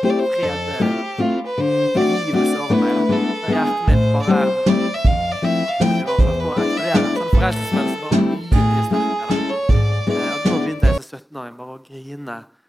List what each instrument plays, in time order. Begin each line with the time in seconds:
0.03 steel-string acoustic guitar A3 C4 E4 G4, violin C5
0.10 violin D5
0.20 violin C5
0.42 steel-string acoustic guitar F2, violin A4
0.80 steel-string acoustic guitar A3 C4 E4 F4, violin G4
1.18 steel-string acoustic guitar A3 C4 E4 F4, violin F4
1.46 violin B4
1.58 steel-string acoustic guitar D3, violin C5
1.95 steel-string acoustic guitar A3 C4 D4 F#4, violin D5
2.33 steel-string acoustic guitar A3 C4 D4 F#4, violin D5
2.70 steel-string acoustic guitar A3 B3 D4 E4, violin B4
3.09 steel-string acoustic guitar G#3 B3 D4 E4, violin A4
3.48 steel-string acoustic guitar G#3 B3 D4 E4
3.52 violin G#4
3.88 steel-string acoustic guitar A2, violin C5, kick, closed hi-hat
4.22 violin D5
4.27 steel-string acoustic guitar G3 A3 C4 E4, violin C5, closed hi-hat
4.66 steel-string acoustic guitar G3 A3 C4 E4, violin D5, snare, closed hi-hat
4.94 violin E5
5.05 steel-string acoustic guitar F2, violin F5, kick, closed hi-hat
5.32 violin D5
5.42 steel-string acoustic guitar F3 A3 C4 E4, violin E5, closed hi-hat
5.68 violin F5
5.80 steel-string acoustic guitar F3 A3 C4 E4, violin G5, snare, closed hi-hat
6.07 violin B4
6.18 steel-string acoustic guitar E2, violin C5, kick, closed hi-hat
6.40 violin B4
6.56 steel-string acoustic guitar G#3 B3 D4 E4, violin D5, closed hi-hat
6.77 violin E5
6.94 steel-string acoustic guitar G#3 B3 D4 E4, violin D5, snare, closed hi-hat
7.16 violin B4
7.33 steel-string acoustic guitar A2, violin A4, kick, closed hi-hat
7.41 violin B4
7.48 violin A4
7.71 steel-string acoustic guitar G3 A3 C4 E4, closed hi-hat
8.11 steel-string acoustic guitar G3 A3 C4 E4, snare, closed hi-hat
8.51 steel-string acoustic guitar A2, violin G#4, kick, crash
8.91 steel-string acoustic guitar G#3 A3 C#4 E4, violin G#4, closed hi-hat
9.29 steel-string acoustic guitar G#3 A3 C#4 E4, violin A4, snare, closed hi-hat
9.50 violin C#5
9.69 steel-string acoustic guitar G#2, violin D5, kick, closed hi-hat
10.07 steel-string acoustic guitar G#3 B3 D4 E4, violin D5, closed hi-hat
10.44 steel-string acoustic guitar G#3 B3 D4 E4, snare, closed hi-hat
10.83 steel-string acoustic guitar F#2, violin C#5, kick, closed hi-hat